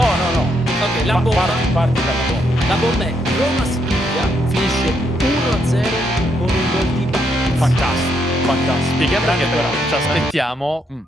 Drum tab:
CC |x---------------|----------------|----------------|----------------|
HH |----o---o---o---|o---o---o---o---|o---o---o---o---|o---o---o-------|
SD |----o-------o---|----o-------o---|----o-------o---|----o-------o---|
T2 |----------------|----------------|----------------|--------------o-|
FT |----------------|----------------|----------------|---------------o|
BD |o-o---o-o-o---o-|o-o---o-o-o---o-|o-o---o-o-o---o-|o-------o-------|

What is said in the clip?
No, no, no. Beh, Ok, la bomba- Parti, parti dalla bomba. La bomba è Roma-Siviglia, finisce 1-0 con un gol di Bagnez. Fantastico, fantastico. Spieghiamo grande perché coraggio. ci aspettiamo Mm.